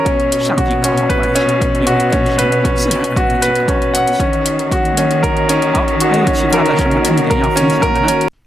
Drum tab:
HH |xxxxxxxxxxxxxxxx|xxxxxxxxxxxxxxxx|xxxxxxxxxxxxxxxx|xxxxxxxxxxxxxxxx|
BD |o---o---o---o---|o---o---o---o---|o---o---o---o---|o---o---o---o---|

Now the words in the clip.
上帝搞好关系，也会跟人自然而然就搞好关系了。嗯，好，还有其他的什么重点要分享的呢？